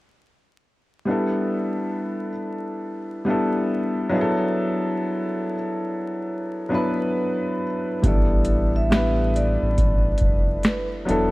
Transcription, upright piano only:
1.05 G3 B3 D4
1.10 E4 A4
3.25 G3 B3 D4
3.29 E4 A4
4.09 F#3 B3 D4
4.13 E4 G#4
4.21 A4
6.69 F#3 B3 D4
6.73 E4 B4
8.02 G3 B3 D4
8.06 E4 A4
8.90 G3 B3 D4 E4
8.95 B4
11.05 F#3 B3 D4
11.09 E4 A4

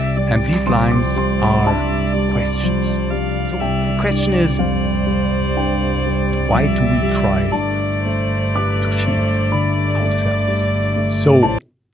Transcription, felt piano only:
Already playing: C2 G5
0.17 G3
0.66 F3 C6
0.91 D6
1.16 G3 C6
1.43 B5
1.65 G2 A5
2.14 G3
2.63 F3
3.12 G3
3.61 C2 G5
4.09 G2
4.59 F2 F5
5.07 G3
5.56 G2 G5
6.06 G3
6.53 F3
7.03 G3
7.52 G2 A5
8.06 A3
8.55 G3 D6
9.07 A3
9.52 D3 B5
10.01 A3
10.48 G3
10.96 A3
11.42 A2 A5

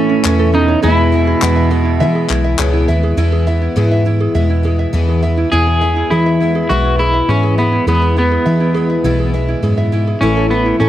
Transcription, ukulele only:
Already playing: A4 C#5
0.09 C#4
0.24 C#5
0.39 A4
0.54 C#4
0.68 C#5
0.83 G#4
0.97 E4
1.27 G#4
1.41 E4
1.56 E5
1.71 G#4
1.85 E4
2.00 E5
2.15 G#4
2.29 E4
2.44 E5
2.59 G#4
2.73 E4
2.88 E5
3.03 G#4
3.18 E4
3.32 G#4
3.47 E5
3.62 E4
3.76 G#4
3.91 E5
4.06 E4
4.20 G#4
4.35 E5
4.50 E4
4.65 G#4
4.79 E5
5.08 G#4
5.23 E5
5.38 E4
5.52 E4
5.67 G#4
5.81 E5
5.96 E4
6.11 G#4
6.26 E5
6.40 E4
6.55 G#4
6.70 E5
6.84 E4
6.99 G#4
7.14 E5
7.43 G#4
7.58 E5
7.72 E4
7.87 G#4
8.02 E5
8.17 E4
8.31 G#4
8.46 E5
8.60 E4
8.74 G#4
8.90 E5
9.04 E4
9.19 G#4
9.34 E5
9.48 E4
9.63 G#4
9.78 E5
9.92 E4
10.07 G#4
10.22 E4
10.36 A4
10.51 E5
10.66 E4
10.80 A4

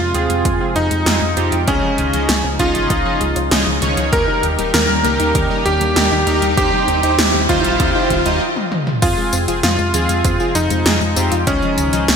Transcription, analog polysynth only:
0.14 C4 F4 G#4
0.60 C4 F4 G#4
1.06 C4 F4 G#4
1.37 C4 F4 G4
1.67 C#4 D#4 F4 G#4 D#5
2.13 C#4 D#4 F4 G#4 D#5
2.59 C#4 D#4 F4 G#4 D#5
3.05 C#4 D#4 F4 G#4 D#5
3.51 C#4 D#4 F4 G#4 D#5
3.82 C#4 D#4 F4 G#4 C#5
4.13 D#4 G4 A#4
4.58 D#4 G4 A#4
5.04 D#4 G4 A#4
5.50 D#4 G4 A#4
5.96 D#4 G4 A#4
6.27 D#4 G4 A#4
6.57 D#4 G4 C5
7.03 D#4 G4 C5
7.49 D#4 G4 C5
7.95 D#4 G4 C5
8.26 D#4 G4 D#5
9.02 C4 F4 G#4
9.48 C4 F4 G#4
9.94 C4 F4 G#4
10.40 C4 F4 G#4
10.86 C4 F4 G#4
11.16 C4 F4 G4
11.47 C#4 D#4 F4 G#4 D#5
11.93 C#4 D#4 F4 G#4 D#5

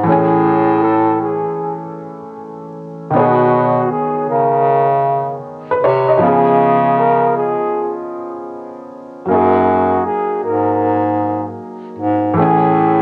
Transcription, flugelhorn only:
0.06 G#4
0.83 A4
1.21 G#4
3.14 F#4
3.92 G#4
4.30 A#4
6.22 G#4
6.99 A#4
7.37 G#4
9.29 F#4
10.06 G#4
10.44 A#4
12.37 G#4

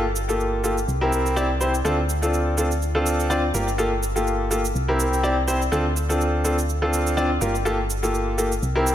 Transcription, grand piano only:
0.29 A#3 F4 G4 A4
0.64 A#3 F4 G4 A4
1.01 C4 E4 G4 A#4
1.36 C4 E4 G4 D5
1.61 C4 E4 G4 C5
1.85 C4 D4 F4 A4
2.22 C4 D4 F4 A4
2.57 C4 D4 F4 A4
2.95 C4 D4 F4 A4
3.30 C4 D4 F4 D5
3.54 A#3 F4 G4 A#4
3.78 A#3 F4 G4 A4
4.16 A#3 F4 G4 A4
4.51 A#3 F4 G4 A4
4.88 C4 E4 G4 A#4
5.23 C4 E4 G4 D5
5.48 C4 E4 G4 C5
5.72 C4 D4 F4 A4
6.09 C4 D4 F4 A4
6.44 C4 D4 F4 A4
6.82 C4 D4 F4 A4
7.17 C4 D4 F4 D5
7.41 A#3 F4 G4 A#4
7.65 A#3 F4 G4 A4
8.03 A#3 F4 G4 A4
8.38 A#3 F4 G4 A4
8.75 C4 E4 G4 A#4

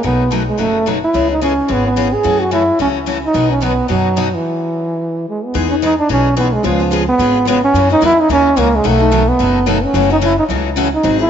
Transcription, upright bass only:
0.04 B1
0.59 F#1
1.14 C#2
1.69 G#1
2.25 F#2
2.79 C#2
3.34 B1
3.89 F#2
5.55 E2
6.09 B1
6.64 C#2
7.19 G#1
7.74 F#2
8.02 E2
8.29 D#2
8.57 C#2
8.85 B1
9.39 F#1
9.94 F#1
10.49 C#2
11.03 G#1

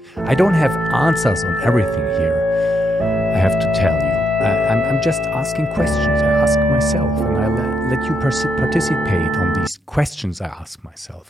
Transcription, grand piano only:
Already playing: F2 A3 C4 F4
0.17 A1 A2
1.62 A3 C#4 G4
3.00 A1 A2
4.40 A3 C#4 G4
5.77 D1 D2
7.17 A3 C4 F4
8.58 D1 D2

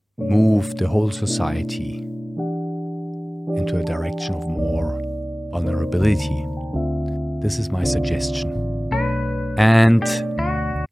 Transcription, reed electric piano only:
0.18 B2 A3 D4 C#5
1.27 B2 A3 D4 E4
2.37 E3 D4 G4 F#5
3.47 E3 D4 G4 D5
3.85 A5
4.03 G5
4.20 F#5
4.55 C3 A#3 D#4 D5
5.63 C3 A#3 D#4 C5
6.01 A#5
6.20 A5
6.57 G5
6.73 D3 C4 F4 E5
7.82 D3 C4 F4 D5
8.91 B2 A3 C#4 C#5
8.99 D4
9.99 B2 A3 D4 D5

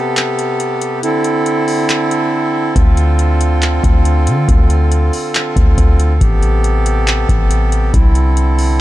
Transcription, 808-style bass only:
2.76 D2
3.84 D2
4.27 D3
4.49 D2
5.56 D2
5.78 D2
6.21 A1
7.29 A1
7.94 C2

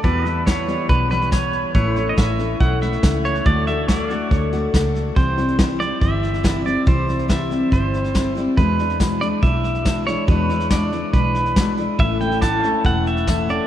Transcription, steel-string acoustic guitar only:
0.03 E2 B2 E3 G3 B3 E4
0.25 E3 G3 B3 E4
0.47 E3 G3 B3 E4
0.67 E3 G3 B3 E4
1.10 E3 G3 B3 E4
1.31 E3 G3 B3 E4
1.74 A2 E3 A3 C#4 E4
1.96 A3 C#4 E4
2.16 E3 A3 C#4 E4
2.39 A3 C#4 E4
2.81 A3 C#4 E4
3.02 E3 A3 C#4 E4
3.45 D3 A3 D4 F#4
3.67 A3 D4 F#4
3.88 D3 A3 D4 F#4
4.10 A3 D4 F#4
4.53 A3 D4 F#4
4.75 A3 D4 F#4
5.16 C3 E3 G3 C4 E4
5.37 G3 C4 E4
5.58 C3 E3 G3 C4 E4
5.80 G3 C4 E4
6.01 E3 G3 C4 E4
6.43 C3 E3 G3 C4 E4
6.64 G3 C4 E4
6.86 C3 E3 G3 C4 E4
7.07 G3 C4 E4
7.28 C3 E3 G3 C4 E4
7.50 G3 C4 E4
7.71 E3 G3 C4 E4
8.14 C3 E3 G3 C4 E4
8.35 G3 C4 E4
8.57 E2 B2 E3 G#3 D4 E4
8.79 E3 G#3 D4 E4
8.99 E2 B2 E3 G#3 D4 E4
9.21 E3 G#3 D4 E4
9.42 E3 G#3 D4 E4
9.85 E2 B2 E3 G#3 D4 E4
10.07 E3 G#3 D4 E4
10.27 E2 B2 E3 G#3 D4 E4
10.49 E3 G#3 D4 E4
10.71 E2 B2 E3 G#3 D4 E4
10.92 E3 G#3 D4 E4
11.14 E3 G#3 D4 E4
11.56 E2 B2 E3 G#3 D4 E4
11.77 E3 G#3 D4 E4
11.99 A2 E3 A3 C#4 E4
12.20 A3 C#4 E4
12.41 A2 E3 A3 C#4 E4
12.63 A3 C#4 E4
12.84 E3 A3 C#4 E4
13.27 A2 E3 A3 C#4 E4
13.48 A3 C#4 E4

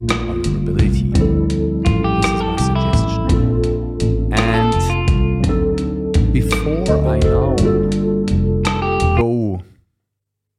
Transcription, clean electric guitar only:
1.85 F4
2.04 G4
2.40 A4
2.57 G4
2.75 E4
4.37 F4
4.54 A4
4.90 F4
8.65 A4
8.82 G4
9.17 F4

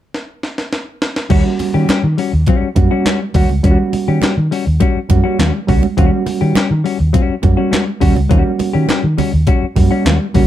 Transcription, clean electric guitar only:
1.30 G3 C#4 F#4
1.45 muted clean electric guitar stroke
1.60 muted clean electric guitar stroke
1.74 G3 C#4 G4
1.88 G3 C#4 G4
2.04 muted clean electric guitar stroke
2.18 G3 C#4 F#4
2.33 muted clean electric guitar stroke
2.48 G3 C#4 F#4
2.77 muted clean electric guitar stroke
2.91 G3 C#4 F#4
3.06 G3 C#4 F#4
3.21 muted clean electric guitar stroke
3.35 G3 C#4 F#4
3.51 muted clean electric guitar stroke
3.64 G3 C#4 F#4
3.79 muted clean electric guitar stroke
3.93 muted clean electric guitar stroke
4.08 G3 C#4 G4
4.22 G3 C#4 G4
4.36 muted clean electric guitar stroke
4.51 G3 C#4 F#4
4.66 muted clean electric guitar stroke
4.80 G3 C#4 F#4
5.10 muted clean electric guitar stroke
5.24 G3 C#4 F#4
5.39 G3 C#4 F#4
5.54 muted clean electric guitar stroke
5.68 G3 C#4 F#4
5.83 muted clean electric guitar stroke
5.97 G3 C#4 F#4
6.12 muted clean electric guitar stroke
6.26 muted clean electric guitar stroke
6.41 G3 C#4 G4
6.55 G3 C#4 G4
6.70 muted clean electric guitar stroke
6.84 G3 C#4 F#4
6.99 muted clean electric guitar stroke
7.13 G3 C#4 F#4
7.42 muted clean electric guitar stroke
7.57 G3 C#4 F#4
7.71 G3 C#4 F#4
7.86 muted clean electric guitar stroke
8.00 G3 C#4 F#4
8.16 muted clean electric guitar stroke
8.29 G3 C#4 F#4
8.44 muted clean electric guitar stroke
8.59 muted clean electric guitar stroke
8.73 G3 C#4 G4
8.88 G3 C#4 G4
9.03 muted clean electric guitar stroke
9.18 G3 C#4 F#4
9.47 G3 C#4 F#4
9.76 muted clean electric guitar stroke
9.91 G3 C#4 F#4
10.05 G3 C#4 F#4
10.20 muted clean electric guitar stroke
10.34 G3 C#4 F#4

